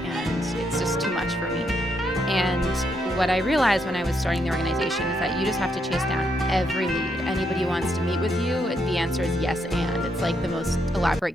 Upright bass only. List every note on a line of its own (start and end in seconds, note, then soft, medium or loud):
0.26 0.95 A#1 medium
1.20 1.61 A1 medium
1.68 2.08 A#1 medium
2.16 2.85 C2 medium
3.10 3.79 G1 medium
4.04 4.73 C2 medium
4.99 5.68 G1 medium
5.93 6.62 C2 medium
6.88 7.28 D2 medium
7.35 7.75 E2 medium
7.82 8.51 F2 medium
8.77 9.46 C2 medium
9.71 10.40 A#1 medium
10.66 11.19 F1 medium